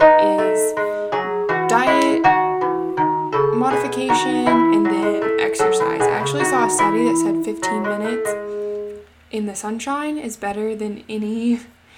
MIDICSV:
0, 0, Header, 1, 2, 480
1, 0, Start_track
1, 0, Key_signature, 4, "major"
1, 0, Tempo, 740741
1, 26, Time_signature, 3, 2, 24, 8
1, 3386, Tempo, 787402
1, 4346, Tempo, 811908
1, 5762, End_track
2, 0, Start_track
2, 0, Title_t, "Lute"
2, 0, Program_c, 0, 24
2, 0, Note_on_c, 0, 59, 65
2, 4, Note_on_c, 0, 63, 88
2, 183, Note_off_c, 0, 59, 0
2, 248, Note_on_c, 0, 57, 62
2, 427, Note_off_c, 0, 57, 0
2, 497, Note_on_c, 0, 56, 56
2, 673, Note_off_c, 0, 56, 0
2, 709, Note_off_c, 0, 63, 0
2, 726, Note_on_c, 0, 68, 75
2, 730, Note_on_c, 0, 54, 61
2, 908, Note_off_c, 0, 54, 0
2, 964, Note_on_c, 0, 52, 63
2, 965, Note_off_c, 0, 68, 0
2, 966, Note_on_c, 0, 66, 58
2, 1144, Note_off_c, 0, 52, 0
2, 1203, Note_off_c, 0, 66, 0
2, 1208, Note_on_c, 0, 56, 60
2, 1211, Note_on_c, 0, 64, 72
2, 1386, Note_off_c, 0, 56, 0
2, 1447, Note_off_c, 0, 64, 0
2, 1449, Note_on_c, 0, 51, 65
2, 1454, Note_on_c, 0, 66, 81
2, 1627, Note_off_c, 0, 51, 0
2, 1693, Note_on_c, 0, 52, 56
2, 1869, Note_off_c, 0, 52, 0
2, 1925, Note_on_c, 0, 51, 57
2, 2105, Note_off_c, 0, 51, 0
2, 2151, Note_off_c, 0, 66, 0
2, 2154, Note_on_c, 0, 69, 69
2, 2162, Note_on_c, 0, 49, 54
2, 2343, Note_off_c, 0, 49, 0
2, 2397, Note_off_c, 0, 69, 0
2, 2399, Note_on_c, 0, 68, 63
2, 2404, Note_on_c, 0, 47, 57
2, 2583, Note_off_c, 0, 47, 0
2, 2641, Note_off_c, 0, 68, 0
2, 2649, Note_on_c, 0, 51, 59
2, 2655, Note_on_c, 0, 66, 67
2, 2828, Note_off_c, 0, 51, 0
2, 2889, Note_off_c, 0, 66, 0
2, 2890, Note_on_c, 0, 52, 63
2, 2895, Note_on_c, 0, 64, 72
2, 3069, Note_off_c, 0, 52, 0
2, 3142, Note_on_c, 0, 54, 57
2, 3253, Note_off_c, 0, 54, 0
2, 3256, Note_on_c, 0, 56, 49
2, 3376, Note_off_c, 0, 56, 0
2, 3380, Note_on_c, 0, 57, 55
2, 3551, Note_off_c, 0, 57, 0
2, 3592, Note_off_c, 0, 64, 0
2, 3609, Note_on_c, 0, 54, 48
2, 3610, Note_on_c, 0, 69, 57
2, 3727, Note_off_c, 0, 54, 0
2, 3737, Note_on_c, 0, 52, 51
2, 3843, Note_off_c, 0, 69, 0
2, 3851, Note_off_c, 0, 52, 0
2, 3857, Note_on_c, 0, 47, 48
2, 3858, Note_on_c, 0, 68, 62
2, 3972, Note_off_c, 0, 47, 0
2, 3981, Note_on_c, 0, 49, 46
2, 4091, Note_off_c, 0, 68, 0
2, 4096, Note_off_c, 0, 49, 0
2, 4100, Note_on_c, 0, 66, 65
2, 4101, Note_on_c, 0, 51, 51
2, 4207, Note_off_c, 0, 51, 0
2, 4214, Note_on_c, 0, 51, 42
2, 4334, Note_off_c, 0, 51, 0
2, 4336, Note_off_c, 0, 66, 0
2, 4336, Note_on_c, 0, 52, 52
2, 4338, Note_on_c, 0, 64, 64
2, 4692, Note_off_c, 0, 52, 0
2, 4832, Note_on_c, 0, 54, 48
2, 4950, Note_off_c, 0, 54, 0
2, 4962, Note_on_c, 0, 56, 43
2, 5074, Note_off_c, 0, 56, 0
2, 5081, Note_on_c, 0, 57, 42
2, 5193, Note_off_c, 0, 57, 0
2, 5203, Note_on_c, 0, 56, 48
2, 5525, Note_off_c, 0, 64, 0
2, 5626, Note_off_c, 0, 56, 0
2, 5762, End_track
0, 0, End_of_file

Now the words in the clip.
is diet modification and then exercise. I actually saw a study that said 15 minutes in the sunshine is better than any